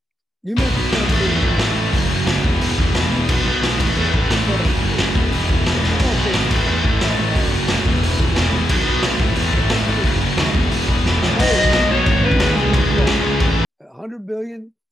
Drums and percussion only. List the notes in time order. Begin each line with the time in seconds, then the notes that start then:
0.58 kick, open hi-hat
0.92 snare, open hi-hat
1.09 kick, crash
1.43 kick
1.59 snare, open hi-hat
1.93 kick, open hi-hat
2.27 snare, open hi-hat
2.44 kick
2.61 open hi-hat
2.78 kick
2.95 snare, open hi-hat
3.29 kick, crash
3.63 snare, open hi-hat
3.80 kick, crash
4.14 kick
4.30 snare, open hi-hat
4.65 kick, open hi-hat
4.98 snare, open hi-hat
5.15 kick
5.32 open hi-hat
5.50 kick
5.66 snare, open hi-hat
5.83 snare
6.00 kick, open hi-hat, crash
6.33 snare, open hi-hat
6.51 kick, crash
6.84 kick
7.01 snare, open hi-hat
7.35 kick, open hi-hat
7.68 snare, open hi-hat
7.86 kick
8.03 open hi-hat
8.19 kick
8.36 snare, open hi-hat
8.69 kick, crash
9.03 snare, open hi-hat
9.20 kick
9.35 open hi-hat
9.53 kick
9.70 snare, open hi-hat
10.04 kick, open hi-hat
10.37 snare, open hi-hat
10.55 kick
10.71 open hi-hat
10.88 kick
11.06 snare
11.23 snare
11.39 kick, crash
11.64 kick
11.73 snare, crash
12.06 kick, crash
12.32 kick
12.40 snare, crash
12.74 kick, crash
12.98 kick
13.07 snare, crash
13.40 kick, crash